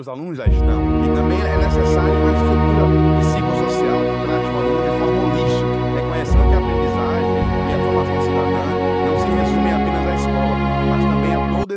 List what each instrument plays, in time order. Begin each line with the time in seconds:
0.45 double bass section D#2, cello section D#3, viola section D#4, violin section F#4 A#4, taiko
1.55 taiko
3.38 double bass section B1, cello section B2, violin section B4
6.31 double bass section F#1, cello section F#2, viola section C#4, violin section F#4 A#4, taiko
7.41 taiko
9.24 double bass section C#2, cello section C#2, violin section G#4
9.95 violin section F4